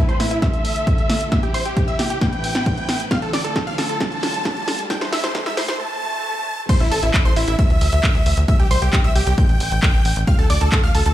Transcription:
Already playing: string section A2 A3 C4 B4, riser
0.09 supersaw synth C5, synth pluck C6, closed hi-hat
0.20 supersaw synth E4, synth pluck E5, snare, open hi-hat
0.31 supersaw synth E4, synth pluck E5, closed hi-hat
0.42 string section D2 D3 F4 A4, supersaw synth E5, synth pluck E6, kick, snare, closed hi-hat
0.54 closed hi-hat
0.65 open hi-hat
0.76 closed hi-hat
0.87 kick, closed hi-hat
0.98 closed hi-hat
1.10 snare, open hi-hat
1.21 closed hi-hat
1.32 string section C2 C3 E4 G4, supersaw synth E5, synth pluck E6, kick, snare, closed hi-hat
1.43 supersaw synth G4, synth pluck G5, closed hi-hat
1.54 supersaw synth C5, synth pluck C6, open hi-hat
1.65 supersaw synth G4, synth pluck G5, closed hi-hat
1.76 supersaw synth G4, synth pluck G5, kick, closed hi-hat
1.88 supersaw synth E5, synth pluck E6, closed hi-hat
1.99 supersaw synth G4, synth pluck G5, snare, open hi-hat
2.10 supersaw synth G4, synth pluck G5, closed hi-hat
2.21 string section A2 E3 C4 B4, supersaw synth G5, synth pluck G6, kick, snare, closed hi-hat
2.33 closed hi-hat
2.44 open hi-hat
2.55 snare, closed hi-hat
2.66 kick, closed hi-hat
2.77 closed hi-hat
2.89 snare, open hi-hat
3.00 closed hi-hat
3.11 string section D2 D3 F4 A4, supersaw synth F5, synth pluck F6, kick, snare, closed hi-hat
3.22 supersaw synth A4, synth pluck A5, closed hi-hat
3.33 supersaw synth D5, synth pluck D6, snare, open hi-hat
3.44 supersaw synth A4, synth pluck A5, closed hi-hat
3.56 supersaw synth A4, synth pluck A5, kick, snare, closed hi-hat
3.67 supersaw synth F5, synth pluck F6, closed hi-hat
3.78 supersaw synth A4, synth pluck A5, snare, open hi-hat
3.89 supersaw synth A4, synth pluck A5, closed hi-hat
4.00 supersaw synth A5, synth pluck A6, kick, snare, closed hi-hat
4.12 closed hi-hat
4.23 snare, open hi-hat
4.34 closed hi-hat
4.45 kick, snare, closed hi-hat
4.57 closed hi-hat
4.68 snare, open hi-hat
4.79 closed hi-hat
4.90 string section C2 C3 E4 G4, supersaw synth G5, synth pluck G6, kick, snare, closed hi-hat
5.01 supersaw synth C5, synth pluck C6, snare, closed hi-hat
5.12 supersaw synth E5, synth pluck E6, snare, open hi-hat
5.24 supersaw synth C5, synth pluck C6, snare, closed hi-hat
5.35 supersaw synth C5, synth pluck C6, kick, snare, closed hi-hat
5.46 supersaw synth E5, synth pluck E6, snare, closed hi-hat
5.57 supersaw synth C5, synth pluck C6, snare, open hi-hat
5.68 supersaw synth C5, synth pluck C6, snare, closed hi-hat
5.80 supersaw synth A5, swell
6.69 supersaw synth C5, synth pluck C6, kick, closed hi-hat, crash
6.80 analog synth bass A1, supersaw synth E4, synth pluck E5, closed hi-hat
6.91 analog synth bass A1, supersaw synth A4, synth pluck A5, open hi-hat
7.03 analog synth bass A1, supersaw synth E4, synth pluck E5, closed hi-hat
7.14 supersaw synth E4, synth pluck E5, kick, clap, closed hi-hat
7.25 analog synth bass A1, supersaw synth C5, synth pluck C6, closed hi-hat
7.36 analog synth bass A1, supersaw synth E4, synth pluck E5, open hi-hat
7.48 analog synth bass A1, supersaw synth E4, synth pluck E5, closed hi-hat
7.59 supersaw synth E5, synth pluck E6, kick, closed hi-hat
7.70 analog synth bass D2, closed hi-hat
7.81 analog synth bass D2, open hi-hat
7.92 analog synth bass D2, closed hi-hat
8.04 kick, clap, closed hi-hat
8.15 analog synth bass D2, closed hi-hat
8.26 analog synth bass D2, open hi-hat
8.37 analog synth bass D2, closed hi-hat
8.48 supersaw synth E5, synth pluck E6, kick, closed hi-hat
8.59 analog synth bass C2, supersaw synth G4, synth pluck G5, closed hi-hat
8.71 analog synth bass C2, supersaw synth C5, synth pluck C6, open hi-hat
8.82 analog synth bass C2, supersaw synth G4, synth pluck G5, closed hi-hat
8.93 supersaw synth G4, synth pluck G5, kick, clap, closed hi-hat
9.04 analog synth bass C2, supersaw synth E5, synth pluck E6, closed hi-hat
9.15 analog synth bass C2, supersaw synth G4, synth pluck G5, open hi-hat
9.27 analog synth bass C2, supersaw synth G4, synth pluck G5, closed hi-hat
9.38 supersaw synth G5, synth pluck G6, kick, closed hi-hat
9.49 analog synth bass A1, closed hi-hat
9.60 analog synth bass A1, open hi-hat
9.71 analog synth bass A1, closed hi-hat
9.83 kick, clap, closed hi-hat
9.94 analog synth bass A1, closed hi-hat
10.05 analog synth bass A1, open hi-hat
10.16 analog synth bass A1, closed hi-hat
10.27 supersaw synth F5, synth pluck F6, kick, closed hi-hat
10.39 analog synth bass D2, supersaw synth A4, synth pluck A5, closed hi-hat
10.50 analog synth bass D2, supersaw synth D5, synth pluck D6, open hi-hat
10.61 analog synth bass D2, supersaw synth A4, synth pluck A5, closed hi-hat
10.72 supersaw synth A4, synth pluck A5, kick, clap, closed hi-hat
10.83 analog synth bass D2, supersaw synth F5, synth pluck F6, closed hi-hat
10.95 analog synth bass D2, supersaw synth A4, synth pluck A5, open hi-hat
11.06 analog synth bass D2, supersaw synth A4, synth pluck A5, closed hi-hat

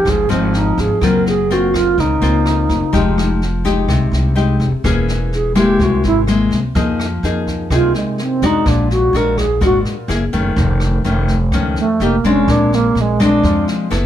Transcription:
Already playing: nylon-string guitar F3 C4 D#4, alto flute G4
0.05 upright bass G#1, nylon-string guitar G#2, kick, cross-stick, snare
0.10 alto flute G#4
0.29 upright bass G#1, nylon-string guitar F3 C4 D#4, alto flute C4, snare
0.53 alto flute D#4, snare
0.78 upright bass G#1, alto flute G#4, kick, snare
1.01 upright bass F#1, nylon-string guitar F#3 A#3 C4 F4, alto flute A#4, kick, cross-stick, snare
1.26 alto flute G#4, snare
1.50 nylon-string guitar A#3 C4 F4, alto flute F#4, snare
1.74 alto flute F4, kick, cross-stick, snare
1.98 upright bass C#2, nylon-string guitar C#3, alto flute D#4, kick, snare
2.21 upright bass C#2, nylon-string guitar A#3 C4 F4, snare
2.45 cross-stick, snare
2.69 upright bass F#1, kick, snare
2.93 upright bass F1, nylon-string guitar F3 G#3 D#4 G4, kick, snare
3.18 cross-stick, snare
3.42 snare
3.65 nylon-string guitar G#3 D#4 G4, kick, snare
3.88 upright bass C2, nylon-string guitar C3, kick, cross-stick, snare
4.12 upright bass C2, snare
4.35 nylon-string guitar G#3 D#4 G4, snare
4.60 upright bass F1, kick, snare
4.84 upright bass E1, nylon-string guitar E3 A#3 C#4 G#4, kick, cross-stick, snare
5.08 snare
5.32 alto flute G#4, snare
5.55 nylon-string guitar G#3 A#3 E4, alto flute G4, kick, cross-stick, snare
5.80 upright bass C2, nylon-string guitar C3, alto flute F#4, kick, snare
6.03 upright bass G#1, alto flute E4, snare
6.27 nylon-string guitar G#3 A#3 E4, cross-stick, snare
6.51 upright bass C2, kick, snare
6.75 upright bass F2, nylon-string guitar F3 A#3 D#4 G#4, kick, snare
6.99 cross-stick, snare
7.23 upright bass F2, nylon-string guitar A#3 D#4 G#4, snare
7.47 kick, snare
7.70 upright bass C2, nylon-string guitar C3 A#3 D#4 G#4, alto flute F4, kick, cross-stick, snare
7.94 alto flute G#3, snare
8.18 snare
8.23 alto flute C4
8.42 upright bass F2, nylon-string guitar G#3 D4 F#4, alto flute D#4, kick, snare
8.66 upright bass A#1, nylon-string guitar A#2, alto flute D4, kick, cross-stick, snare
8.91 alto flute F#4, snare
9.13 upright bass A#1, nylon-string guitar G#3 D4 F#4, alto flute A#4, snare
9.38 alto flute G#4, kick, cross-stick, snare
9.61 upright bass G#1, nylon-string guitar A#2 G#3 D4 F#4, kick, snare
9.65 alto flute F#4
9.85 snare
10.08 upright bass F#1, nylon-string guitar A#3 E4 G#4, cross-stick, snare
10.33 upright bass F#1, nylon-string guitar D#3 A3 C#4, kick, snare
10.56 upright bass F1, nylon-string guitar F2, kick, snare
10.80 cross-stick, snare
11.04 upright bass F1, nylon-string guitar D#3 A3 C#4, snare
11.28 kick, snare
11.52 upright bass C#2, nylon-string guitar F2 D#3 A3 C#4, kick, cross-stick, snare
11.76 alto flute A3, snare
12.00 upright bass F1, nylon-string guitar A3 D#4 G4, alto flute A#3, snare
12.24 upright bass F1, nylon-string guitar G#3 C4 D4, alto flute C#4, kick, snare
12.48 upright bass A#1, nylon-string guitar A#2, alto flute D4, kick, cross-stick, snare
12.72 alto flute A#3, snare
12.95 upright bass A#1, snare
13.01 alto flute G#3
13.20 nylon-string guitar G#3 C4 D4, alto flute D4, kick, cross-stick, snare
13.43 upright bass F2, nylon-string guitar F3, kick, snare
13.67 snare
13.90 upright bass F#1, nylon-string guitar B3 E4 A4, cross-stick, snare

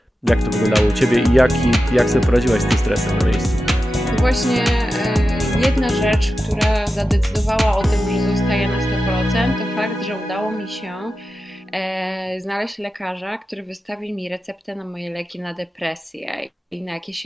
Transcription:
0.27 slap bass B1, clean electric guitar F#3 B3 D#4 G#4, reed electric piano F#3 B3 D#4 G#4, string machine D#4 B4 G#5, kick, closed hi-hat
0.41 closed hi-hat
0.51 slap bass B2, clean electric guitar F#3 B3 D#4 G#4, open hi-hat
0.64 slap bass B2, clean electric guitar B3 D#4 G#4, closed hi-hat
0.76 slap bass B1, clean electric guitar F#3 B3 D#4 G#4, kick, clap, closed hi-hat
0.90 closed hi-hat
1.00 slap bass B2, clean electric guitar F#3 B3 D#4 G#4, open hi-hat
1.13 slap bass B2, clean electric guitar B3 D#4 G#4, closed hi-hat
1.24 slap bass E2, reed electric piano E3 B3 C#4 G#4, clean electric guitar B3 C#4 G#4, string machine E4 C#5, kick, closed hi-hat
1.38 clean electric guitar C#4 G#4, closed hi-hat
1.50 slap bass E1, open hi-hat
1.63 slap bass E1, closed hi-hat
1.74 clean electric guitar B3 C#4 G#4, kick, clap, closed hi-hat
1.87 cross-stick, closed hi-hat
1.97 slap bass G#1, clean electric guitar F#3 B3 D#4 F#4, reed electric piano F#3 B3 D#4 G#4, string machine F#4 B4, open hi-hat
2.11 slap bass G#1, clean electric guitar B3 D#4 F#4, closed hi-hat
2.22 clean electric guitar F#3 B3 D#4 F#4, kick, cross-stick, closed hi-hat
2.36 closed hi-hat
2.47 slap bass G#1, open hi-hat
2.60 slap bass G#1, clean electric guitar B3 D#4 F#4, closed hi-hat
2.71 slap bass G#2, clean electric guitar F#3 B3 D#4 F#4, kick, cross-stick, clap, closed hi-hat
2.85 closed hi-hat
2.95 slap bass G#1, clean electric guitar F#3 B3 D#4 F#4, open hi-hat
3.08 slap bass G#1, clean electric guitar B3 D#4 F#4, closed hi-hat
3.20 clean electric guitar E3 B3 C#4 F#4, reed electric piano E3 B3 C#4 F#4, string machine E4 F#5, kick, closed hi-hat
3.33 clean electric guitar B3 C#4 F#4, clap, closed hi-hat
3.45 slap bass F#1, kick, open hi-hat
3.58 slap bass F#1, closed hi-hat
3.69 slap bass F#2, clean electric guitar E3 B3 C#4 F#4, kick, clap, closed hi-hat
3.82 closed hi-hat
3.93 slap bass F#1, clean electric guitar E3 B3 C#4 F#4, open hi-hat
4.06 slap bass F#1, clean electric guitar B3 C#4 F#4, closed hi-hat
4.17 clean electric guitar D#3 G#3 D#4 F#4, reed electric piano F#3 B3 D#4 G#4, string machine D#4 G#5, kick, closed hi-hat
4.31 closed hi-hat
4.42 slap bass B2, clean electric guitar D#3 G#3 D#4 F#4, open hi-hat
4.55 slap bass B2, clean electric guitar G#3 D#4 F#4, closed hi-hat
4.66 slap bass B1, clean electric guitar D#3 G#3 D#4 F#4, kick, clap, closed hi-hat
4.80 closed hi-hat
4.91 slap bass B2, clean electric guitar D#3 G#3 D#4 F#4, open hi-hat
5.04 slap bass B2, clean electric guitar G#3 D#4 F#4, closed hi-hat
5.15 slap bass E2, clean electric guitar E3 B3 C#4 G#4, reed electric piano E3 B3 C#4 G#4, string machine E4 C#5 G#5, kick, closed hi-hat
5.28 clean electric guitar B3 C#4 G#4, closed hi-hat
5.40 slap bass E1, open hi-hat
5.53 slap bass E1, closed hi-hat
5.64 clean electric guitar E3 B3 C#4 G#4, kick, clap, closed hi-hat
5.78 cross-stick, closed hi-hat
5.88 slap bass G#1, clean electric guitar F#3 B3 D#4 G#4, reed electric piano F#3 B3 D#4 G#4, string machine F#4 B4 G#5, open hi-hat
6.01 slap bass G#1, clean electric guitar B3 D#4 G#4, closed hi-hat
6.13 slap bass G#2, kick, cross-stick, closed hi-hat
6.27 closed hi-hat
6.38 slap bass G#1, open hi-hat
6.51 slap bass G#1, closed hi-hat
6.62 slap bass G#2, kick, cross-stick, clap, closed hi-hat
6.76 closed hi-hat
6.87 slap bass G#1, open hi-hat
7.00 slap bass G#1, closed hi-hat
7.11 slap bass F#2, kick, closed hi-hat
7.24 clap, closed hi-hat
7.35 slap bass F#1, kick, open hi-hat
7.49 slap bass F#1, closed hi-hat
7.60 slap bass F#2, kick, clap, closed hi-hat
7.73 closed hi-hat
7.81 slap bass B1, clean electric guitar F#3, reed electric piano F#3 B3 D#4, string machine D#4 B4 G#5, kick, crash
7.85 clean electric guitar B3 D#4, reed electric piano G#4
7.92 clean electric guitar G#4

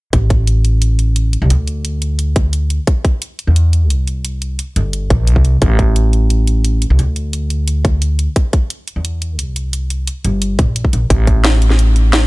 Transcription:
0.13 upright bass A1, kick, closed hi-hat
0.30 kick, closed hi-hat
0.47 closed hi-hat
0.65 closed hi-hat
0.82 closed hi-hat
0.99 closed hi-hat
1.16 closed hi-hat
1.33 closed hi-hat
1.42 upright bass C2
1.50 upright bass D2, closed hi-hat
1.68 closed hi-hat
1.85 closed hi-hat
2.02 closed hi-hat
2.19 closed hi-hat
2.36 kick, closed hi-hat
2.53 closed hi-hat
2.70 closed hi-hat
2.87 kick, closed hi-hat
3.05 kick, closed hi-hat
3.22 closed hi-hat
3.39 closed hi-hat
3.47 upright bass E2
3.56 closed hi-hat
3.73 closed hi-hat
3.90 upright bass C2, closed hi-hat
4.08 closed hi-hat
4.25 closed hi-hat
4.42 closed hi-hat
4.59 closed hi-hat
4.76 upright bass G1, closed hi-hat
4.93 closed hi-hat
5.10 upright bass A#1, kick, closed hi-hat
5.27 closed hi-hat
5.36 upright bass C2, kick
5.45 closed hi-hat
5.62 upright bass A1, kick, closed hi-hat
5.79 kick, closed hi-hat
5.96 closed hi-hat
6.13 closed hi-hat
6.30 closed hi-hat
6.47 closed hi-hat
6.65 closed hi-hat
6.82 closed hi-hat
6.90 upright bass C2
6.99 upright bass D2, closed hi-hat
7.16 closed hi-hat
7.33 closed hi-hat
7.50 closed hi-hat
7.68 closed hi-hat
7.85 kick, closed hi-hat
8.02 closed hi-hat
8.19 closed hi-hat
8.36 kick, closed hi-hat
8.53 kick, closed hi-hat
8.70 closed hi-hat
8.88 closed hi-hat
8.96 upright bass E2
9.05 closed hi-hat
9.22 closed hi-hat
9.39 upright bass C2, closed hi-hat
9.56 closed hi-hat
9.73 closed hi-hat
9.90 closed hi-hat
10.07 closed hi-hat
10.25 upright bass G1, closed hi-hat
10.42 closed hi-hat
10.59 upright bass A#1, kick, closed hi-hat
10.76 closed hi-hat
10.85 kick
10.93 upright bass A#1, closed hi-hat
11.10 upright bass A1, kick, closed hi-hat
11.27 kick, closed hi-hat
11.45 snare, closed hi-hat
11.62 closed hi-hat
11.70 snare
11.79 closed hi-hat
11.96 closed hi-hat
12.13 snare, closed hi-hat

